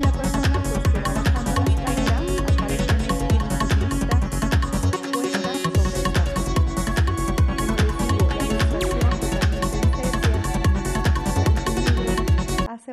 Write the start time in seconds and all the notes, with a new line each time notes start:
Already playing: C#4
0.03 A3 B3, kick, closed hi-hat, high woodblock
0.13 F#1 F#3, closed hi-hat
0.24 F#1 F#3, open hi-hat
0.34 F#1 A3 C#4, closed hi-hat, high woodblock
0.44 kick, clap, closed hi-hat
0.54 F#2 F#4, closed hi-hat, high woodblock
0.64 F#1, open hi-hat
0.75 F#1 G3, closed hi-hat
0.85 B3, kick, closed hi-hat, high woodblock
0.95 F#1 C#3 G3, closed hi-hat
1.05 F#1 C#3, open hi-hat, high woodblock
1.15 F#1 A3 B3, closed hi-hat
1.26 C#3 F#3, kick, clap, closed hi-hat
1.36 F#1 B3, closed hi-hat, high woodblock
1.46 F#1 C#3 G3, open hi-hat
1.56 F#2 C#3, closed hi-hat, high woodblock
1.66 A3 F#4, kick, closed hi-hat
1.77 F#1 C#3, closed hi-hat
1.87 F#1 C#3 C#4, open hi-hat, high woodblock
1.97 F#1 A3 C#4, closed hi-hat
2.07 kick, clap, closed hi-hat, high woodblock
2.17 G1 F#4, closed hi-hat
2.28 G1, open hi-hat
2.38 G1 C#4, closed hi-hat, high woodblock
2.48 B3, kick, closed hi-hat
2.58 F#1 C#3 F#3, closed hi-hat, high woodblock
2.68 F#1 C#3, open hi-hat
2.79 F#1 F#3 B3, closed hi-hat
2.89 C#3 F#3, kick, clap, closed hi-hat, high woodblock
2.99 F#1 B3, closed hi-hat
3.09 F#1 C#3 F#3, open hi-hat, high woodblock
3.20 F#1 C#3, closed hi-hat
3.30 A3, kick, closed hi-hat
3.40 F#1 C#3, closed hi-hat, high woodblock
3.50 F#1 C#3 F#3, open hi-hat
3.60 F#1 A3 C#4, closed hi-hat, high woodblock
3.71 kick, clap, closed hi-hat
3.81 F#2 F#4, closed hi-hat
3.91 F#1, open hi-hat, high woodblock
4.01 F#1 G3, closed hi-hat
4.11 C#4, kick, closed hi-hat, high woodblock
4.22 F#1 F#3 G3, closed hi-hat
4.32 F#1 F#3, open hi-hat
4.42 F#1 A3 C#4, closed hi-hat, high woodblock
4.52 F#3, kick, clap, closed hi-hat
4.62 F#1 B3, closed hi-hat, high woodblock
4.73 F#1 F#3 G3, open hi-hat
4.83 F#2 F#3, closed hi-hat
4.93 F#3 F#4, closed hi-hat, high woodblock
5.03 F#3, clap, closed hi-hat
5.13 F#3, open hi-hat, high woodblock
5.24 F#3 F#4, closed hi-hat
5.34 G3, clap, closed hi-hat
5.44 F#3, closed hi-hat, high woodblock
5.54 C#4, open hi-hat
5.64 E3, closed hi-hat, high woodblock
5.75 C#4 E4 C#5, kick, closed hi-hat, crash
5.85 F#1 F#3 F#4, high woodblock
5.91 F#1 F#4 F#5 C#6, open hi-hat
6.05 F#1 F#3 C#5, closed hi-hat, high woodblock
6.15 F#3 F#4, kick, clap, closed hi-hat
6.26 F#1 C#5, closed hi-hat
6.36 F#1 F#3 F#4, open hi-hat, high woodblock
6.46 F#1 F#4, closed hi-hat
6.56 A3 B4, kick, closed hi-hat, high woodblock
6.67 F#1 F#4
6.77 F#1 F#3 F#4, open hi-hat
6.87 F#1 A3 C#5, closed hi-hat, high woodblock
6.97 kick, clap, closed hi-hat
7.07 F#2 F#4, closed hi-hat, high woodblock
7.17 F#1, open hi-hat
7.28 F#1 G3, closed hi-hat
7.38 B4, kick, closed hi-hat, high woodblock
7.48 F#1 G3 C#4
7.58 F#1 C#4, open hi-hat, high woodblock
7.69 F#1 A3 B4, closed hi-hat
7.79 F#3 C#4, kick, clap, closed hi-hat
7.89 F#1 B4, closed hi-hat, high woodblock
7.99 F#1 G3 C#4, open hi-hat
8.09 F#2 C#4, closed hi-hat, high woodblock
8.20 F#4 A4, kick, closed hi-hat
8.30 F#1 C#4, clap
8.40 F#1 C#4, open hi-hat, high woodblock
8.50 F#1 A3 C#5, closed hi-hat
8.60 kick, clap, closed hi-hat, high woodblock
8.71 G1 F#4, closed hi-hat
8.81 G1, open hi-hat, zap
8.91 G1 C#4, closed hi-hat, high woodblock
9.01 C#5, kick, closed hi-hat
9.11 F#1 F#3 F#4, high woodblock
9.19 F#1 F#4 A5, open hi-hat
9.32 F#1 F#3 C#5, closed hi-hat
9.42 F#3 F#4, kick, clap, closed hi-hat, high woodblock
9.52 F#1 C#5, closed hi-hat
9.62 F#1 F#3 F#4, open hi-hat, high woodblock
9.73 F#1 F#4, closed hi-hat
9.83 A3 B4, kick, closed hi-hat
9.93 F#1 F#4, high woodblock
10.03 F#1 F#3 F#4, open hi-hat
10.13 F#1 A3 C#5, closed hi-hat, high woodblock
10.24 kick, clap, closed hi-hat
10.34 F#2 F#4, closed hi-hat
10.44 F#1, open hi-hat, high woodblock
10.54 F#1 G3, closed hi-hat
10.64 C#5, kick, closed hi-hat, high woodblock
10.75 F#1 G3 F#4
10.85 F#1 F#4, open hi-hat
10.95 F#1 A3 C#5, closed hi-hat, high woodblock
11.05 F#3, kick, clap, closed hi-hat
11.15 F#1 B4, closed hi-hat, high woodblock
11.26 F#1 G3 F#4, open hi-hat
11.36 F#2 F#4, closed hi-hat
11.46 F#4 A4, kick, closed hi-hat, high woodblock
11.56 F#1 F#4, clap, closed hi-hat
11.66 F#1 F#4, open hi-hat, high woodblock
11.77 F#1 F#4, closed hi-hat
11.87 A3, kick, clap, closed hi-hat
11.97 G1 F#3, closed hi-hat, high woodblock
12.07 G1 F#3, open hi-hat
12.17 G1 A3, closed hi-hat, high woodblock
12.28 C#5, kick, closed hi-hat
12.38 F#1 F#3 F#4, high woodblock
12.45 F#1 F#4 C#6, open hi-hat
12.58 F#1 F#3 C#5, closed hi-hat, high woodblock